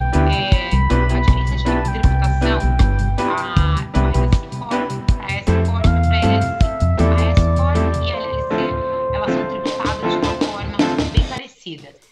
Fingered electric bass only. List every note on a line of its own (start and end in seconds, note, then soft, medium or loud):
0.00 0.10 B1 loud
0.15 0.32 D2 medium
0.72 0.89 C2 medium
0.91 1.25 B1 loud
1.29 2.01 B1 loud
2.05 2.58 C2 loud
2.63 2.79 B1 medium
2.81 3.15 G1 loud
3.57 3.74 D2 loud
3.96 4.13 C2 loud
4.15 4.31 B1 medium
5.48 5.82 F2 loud
5.85 6.19 E2 loud
6.24 6.41 G2 medium
6.81 6.98 F2 medium
6.99 7.34 E2 loud
7.38 8.09 E2 loud